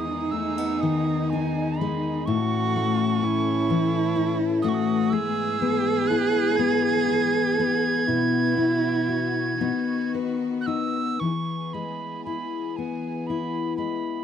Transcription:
Already playing: E2 D#3 G#3 B3 D#4 E4 G#4 D#6
0.31 A3 E6
0.58 B3
0.81 D#3 D#6
1.30 D#4 G#5
1.78 G#3 B5
2.26 A2 E3 C#4 F#4 A4 C#6
2.76 A3
3.22 C#4 E4
3.70 E3
4.16 E4
4.62 A3 F#4 D#6
4.69 C#6
4.74 D#6
5.10 G#2 G#3 B3 G#4 E6
5.62 B3
6.07 E4 F#6
6.56 B3 G#6
7.08 G#4
7.59 B3
8.06 B2 E4 F#4
8.57 E4
9.09 F#4
9.60 D#3 B3 D#4
10.14 B4
10.61 F#6
10.66 D#4 E6
11.20 E3 B3 G#4 C#6
11.73 G#3 B5
12.25 E4 B5
12.76 B3 G#5
13.27 E4 B5
13.77 G#3 B5

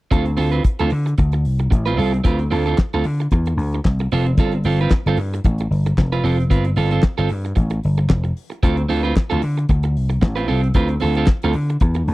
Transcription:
0.11 D2 C4 F4 A4, kick, closed hi-hat
0.26 muted clean electric guitar stroke, closed hi-hat
0.37 D2 C4 F4 A4, open hi-hat
0.52 C4 F4 B4, closed hi-hat
0.64 muted clean electric guitar stroke, kick, closed hi-hat
0.79 D2 C4 F4 A4, closed hi-hat
0.90 D3, muted clean electric guitar stroke, open hi-hat
1.06 muted clean electric guitar stroke, closed hi-hat
1.18 D2, muted clean electric guitar stroke, kick, closed hi-hat
1.32 muted clean electric guitar stroke, closed hi-hat
1.45 C2, open hi-hat
1.59 muted clean electric guitar stroke, closed hi-hat
1.71 A1, muted clean electric guitar stroke, kick, closed hi-hat
1.86 C4 F4 B4, closed hi-hat
1.97 C2 C4 F4 A4, open hi-hat
2.14 muted clean electric guitar stroke, closed hi-hat
2.24 D2 C4 F4 B4, kick, closed hi-hat
2.39 muted clean electric guitar stroke, closed hi-hat
2.51 D2 C4 F4 A4, open hi-hat
2.66 C4 F4 A4, closed hi-hat
2.78 kick, snare, clap
2.93 D2 C4 F4 A4, closed hi-hat
3.04 D3, muted clean electric guitar stroke, open hi-hat
3.20 muted clean electric guitar stroke, closed hi-hat
3.31 E2, muted clean electric guitar stroke, kick, closed hi-hat
3.46 muted clean electric guitar stroke, closed hi-hat
3.57 D2, open hi-hat
3.73 muted clean electric guitar stroke, closed hi-hat
3.85 C2, kick, snare, clap
3.99 muted clean electric guitar stroke, closed hi-hat
4.11 F1 C4 F4 A4, open hi-hat
4.26 muted clean electric guitar stroke, closed hi-hat
4.37 G1 C4 F4 A4, kick, closed hi-hat
4.52 muted clean electric guitar stroke, closed hi-hat
4.64 G1 C4 F4 A4, open hi-hat
4.79 C4 F4 B4, closed hi-hat
4.90 muted clean electric guitar stroke, kick, snare, clap
5.06 G1 C4 F4 A4, closed hi-hat
5.17 G2, muted clean electric guitar stroke, open hi-hat
5.34 muted clean electric guitar stroke, closed hi-hat
5.44 A1, muted clean electric guitar stroke, kick, closed hi-hat
5.58 muted clean electric guitar stroke, closed hi-hat
5.71 G1, open hi-hat
5.86 muted clean electric guitar stroke, closed hi-hat
5.98 F1, muted clean electric guitar stroke, kick, snare, clap
6.12 C4 F4 B4, closed hi-hat
6.24 F1 C4 F4 A4, open hi-hat
6.39 muted clean electric guitar stroke, closed hi-hat
6.50 G1 C4 F4 B4, kick, closed hi-hat
6.64 muted clean electric guitar stroke, closed hi-hat
6.76 G1 C4 F4 A4, open hi-hat
6.91 C4 F4 A4, closed hi-hat
7.02 kick, snare, clap
7.18 G1 C4 F4 A4, closed hi-hat
7.29 G2, muted clean electric guitar stroke, open hi-hat
7.45 muted clean electric guitar stroke, closed hi-hat
7.56 A1, muted clean electric guitar stroke, kick, closed hi-hat
7.70 muted clean electric guitar stroke, closed hi-hat
7.83 G1, open hi-hat
7.98 muted clean electric guitar stroke, closed hi-hat
8.09 F1, muted clean electric guitar stroke, kick, snare, clap
8.24 muted clean electric guitar stroke, closed hi-hat
8.37 open hi-hat
8.50 muted clean electric guitar stroke, closed hi-hat
8.63 D2 C4 F4 A4, kick, closed hi-hat
8.77 muted clean electric guitar stroke, closed hi-hat
8.89 D2 C4 F4 A4, open hi-hat
9.03 C4 F4 B4, closed hi-hat
9.15 muted clean electric guitar stroke, kick, snare, clap
9.30 D2 C4 F4 A4, closed hi-hat
9.42 D3, muted clean electric guitar stroke, open hi-hat
9.58 muted clean electric guitar stroke, closed hi-hat
9.69 D2, muted clean electric guitar stroke, kick, closed hi-hat
9.83 muted clean electric guitar stroke, closed hi-hat
9.97 C2, open hi-hat
10.10 muted clean electric guitar stroke, closed hi-hat
10.22 A1, muted clean electric guitar stroke, kick, snare, clap
10.36 C4 F4 B4, closed hi-hat
10.48 C2 C4 F4 A4, open hi-hat
10.63 muted clean electric guitar stroke, closed hi-hat
10.74 D2 C4 F4 B4, kick, closed hi-hat
10.88 muted clean electric guitar stroke, closed hi-hat
11.00 D2 C4 F4 A4, open hi-hat
11.15 C4 F4 A4, closed hi-hat
11.26 muted clean electric guitar stroke, kick, snare, clap
11.42 D2 C4 F4 A4, closed hi-hat
11.53 D3, muted clean electric guitar stroke, open hi-hat
11.70 muted clean electric guitar stroke, closed hi-hat
11.80 E2, muted clean electric guitar stroke, kick, closed hi-hat
11.94 muted clean electric guitar stroke, closed hi-hat
12.08 D2, open hi-hat

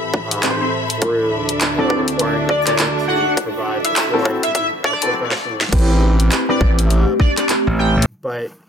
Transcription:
Already playing: A2 E3 G4 A4 C5 E5 B5
0.14 kick, cross-stick
0.31 closed hi-hat
0.43 C5, clap, closed hi-hat
0.61 C5
0.90 closed hi-hat
1.02 D2 D3 D4 F#4, kick, closed hi-hat
1.49 closed hi-hat
1.61 clap, closed hi-hat
1.78 C4 E4 F#4 A4 D5
1.90 C4 E4 F#4 A4, kick
2.08 closed hi-hat
2.19 closed hi-hat
2.49 D5, kick
2.67 D5, cross-stick, clap, closed hi-hat
2.79 clap, closed hi-hat
3.08 F#5
3.37 kick, closed hi-hat
3.84 E5, closed hi-hat
3.96 clap, closed hi-hat
4.13 C4 E4 F#4 A4
4.25 C4 E4 F#4 A4, kick
4.43 E5, closed hi-hat
4.55 E5, kick, closed hi-hat
4.84 D5, kick
4.93 cross-stick
5.02 C4 E4 F#4 A4, closed hi-hat
5.14 high tom
5.31 snare
5.61 snare
5.73 A1 A3 C4 E4 G4 B4, kick, closed hi-hat, crash
5.78 closed hi-hat
6.20 closed hi-hat
6.32 clap, closed hi-hat
6.49 C4 E4 G4 B4 D5
6.61 A1, kick
6.79 closed hi-hat
6.90 closed hi-hat
7.20 D5, kick
7.37 D5, cross-stick, clap, closed hi-hat
7.49 clap, closed hi-hat
7.67 A1
7.79 G5
7.97 A1
8.02 closed hi-hat

